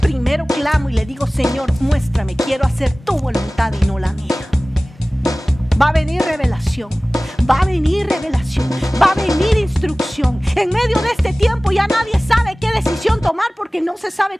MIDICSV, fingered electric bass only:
0, 0, Header, 1, 3, 480
1, 0, Start_track
1, 0, Tempo, 474684
1, 29, Time_signature, 4, 2, 24, 8
1, 13435, End_track
2, 0, Start_track
2, 0, Title_t, "Fingered electric bass"
2, 0, Program_c, 0, 33
2, 29, Note_on_c, 0, 36, 89
2, 233, Note_off_c, 0, 36, 0
2, 263, Note_on_c, 0, 38, 98
2, 470, Note_off_c, 0, 38, 0
2, 748, Note_on_c, 0, 36, 73
2, 1054, Note_off_c, 0, 36, 0
2, 1225, Note_on_c, 0, 34, 75
2, 1327, Note_off_c, 0, 34, 0
2, 1356, Note_on_c, 0, 36, 99
2, 1453, Note_off_c, 0, 36, 0
2, 1472, Note_on_c, 0, 38, 93
2, 1570, Note_off_c, 0, 38, 0
2, 1698, Note_on_c, 0, 36, 78
2, 1802, Note_off_c, 0, 36, 0
2, 1827, Note_on_c, 0, 35, 89
2, 1927, Note_off_c, 0, 35, 0
2, 1942, Note_on_c, 0, 34, 96
2, 2178, Note_off_c, 0, 34, 0
2, 2178, Note_on_c, 0, 36, 94
2, 2384, Note_off_c, 0, 36, 0
2, 2663, Note_on_c, 0, 34, 87
2, 2969, Note_off_c, 0, 34, 0
2, 3134, Note_on_c, 0, 33, 81
2, 3239, Note_off_c, 0, 33, 0
2, 3257, Note_on_c, 0, 34, 98
2, 3361, Note_off_c, 0, 34, 0
2, 3374, Note_on_c, 0, 36, 95
2, 3479, Note_off_c, 0, 36, 0
2, 3622, Note_on_c, 0, 38, 81
2, 3723, Note_off_c, 0, 38, 0
2, 3730, Note_on_c, 0, 37, 84
2, 3837, Note_off_c, 0, 37, 0
2, 3863, Note_on_c, 0, 36, 103
2, 4067, Note_off_c, 0, 36, 0
2, 4098, Note_on_c, 0, 38, 95
2, 4304, Note_off_c, 0, 38, 0
2, 4582, Note_on_c, 0, 36, 81
2, 4890, Note_off_c, 0, 36, 0
2, 5054, Note_on_c, 0, 34, 77
2, 5160, Note_off_c, 0, 34, 0
2, 5171, Note_on_c, 0, 36, 96
2, 5278, Note_off_c, 0, 36, 0
2, 5292, Note_on_c, 0, 38, 99
2, 5399, Note_off_c, 0, 38, 0
2, 5541, Note_on_c, 0, 36, 78
2, 5644, Note_off_c, 0, 36, 0
2, 5654, Note_on_c, 0, 35, 95
2, 5760, Note_off_c, 0, 35, 0
2, 5778, Note_on_c, 0, 34, 98
2, 5986, Note_off_c, 0, 34, 0
2, 6021, Note_on_c, 0, 36, 87
2, 6228, Note_off_c, 0, 36, 0
2, 6510, Note_on_c, 0, 34, 83
2, 6817, Note_off_c, 0, 34, 0
2, 6984, Note_on_c, 0, 33, 75
2, 7088, Note_off_c, 0, 33, 0
2, 7105, Note_on_c, 0, 34, 96
2, 7311, Note_off_c, 0, 34, 0
2, 7472, Note_on_c, 0, 36, 80
2, 7573, Note_off_c, 0, 36, 0
2, 7580, Note_on_c, 0, 34, 103
2, 7686, Note_off_c, 0, 34, 0
2, 7710, Note_on_c, 0, 36, 108
2, 7915, Note_off_c, 0, 36, 0
2, 7945, Note_on_c, 0, 38, 92
2, 8152, Note_off_c, 0, 38, 0
2, 8426, Note_on_c, 0, 36, 84
2, 8634, Note_off_c, 0, 36, 0
2, 8662, Note_on_c, 0, 48, 106
2, 8872, Note_off_c, 0, 48, 0
2, 8908, Note_on_c, 0, 36, 83
2, 9115, Note_off_c, 0, 36, 0
2, 9261, Note_on_c, 0, 38, 86
2, 9369, Note_off_c, 0, 38, 0
2, 9385, Note_on_c, 0, 38, 76
2, 9491, Note_off_c, 0, 38, 0
2, 9509, Note_on_c, 0, 37, 83
2, 9613, Note_off_c, 0, 37, 0
2, 9629, Note_on_c, 0, 36, 94
2, 9836, Note_off_c, 0, 36, 0
2, 9866, Note_on_c, 0, 38, 94
2, 10075, Note_off_c, 0, 38, 0
2, 10352, Note_on_c, 0, 36, 85
2, 10661, Note_off_c, 0, 36, 0
2, 10831, Note_on_c, 0, 34, 86
2, 10935, Note_off_c, 0, 34, 0
2, 10947, Note_on_c, 0, 36, 96
2, 11053, Note_off_c, 0, 36, 0
2, 11072, Note_on_c, 0, 38, 100
2, 11176, Note_off_c, 0, 38, 0
2, 11314, Note_on_c, 0, 38, 89
2, 11417, Note_off_c, 0, 38, 0
2, 11423, Note_on_c, 0, 37, 92
2, 11531, Note_off_c, 0, 37, 0
2, 11551, Note_on_c, 0, 36, 110
2, 11758, Note_off_c, 0, 36, 0
2, 11793, Note_on_c, 0, 38, 98
2, 11999, Note_off_c, 0, 38, 0
2, 12273, Note_on_c, 0, 36, 104
2, 12582, Note_off_c, 0, 36, 0
2, 12758, Note_on_c, 0, 34, 81
2, 12859, Note_off_c, 0, 34, 0
2, 12878, Note_on_c, 0, 36, 95
2, 12979, Note_off_c, 0, 36, 0
2, 12991, Note_on_c, 0, 38, 93
2, 13095, Note_off_c, 0, 38, 0
2, 13233, Note_on_c, 0, 35, 94
2, 13336, Note_off_c, 0, 35, 0
2, 13355, Note_on_c, 0, 34, 96
2, 13435, Note_off_c, 0, 34, 0
2, 13435, End_track
3, 0, Start_track
3, 0, Title_t, "Muted fingered electric bass strokes"
3, 632, Note_on_c, 9, 29, 46
3, 733, Note_off_c, 9, 29, 0
3, 2537, Note_on_c, 9, 29, 41
3, 2638, Note_off_c, 9, 29, 0
3, 4451, Note_on_c, 9, 29, 45
3, 4552, Note_off_c, 9, 29, 0
3, 6383, Note_on_c, 9, 29, 44
3, 6484, Note_off_c, 9, 29, 0
3, 8307, Note_on_c, 9, 29, 44
3, 8408, Note_off_c, 9, 29, 0
3, 10233, Note_on_c, 9, 29, 50
3, 10334, Note_off_c, 9, 29, 0
3, 12150, Note_on_c, 9, 29, 50
3, 12251, Note_off_c, 9, 29, 0
3, 13435, End_track
0, 0, End_of_file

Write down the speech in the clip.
Primero clamo y le digo, Señor, muéstrame. Quiero hacer tu voluntad y no la mía. Va a venir revelación. Va a venir revelación, va a venir instrucción. En medio de este tiempo ya nadie sabe qué decisión tomar porque no se sabe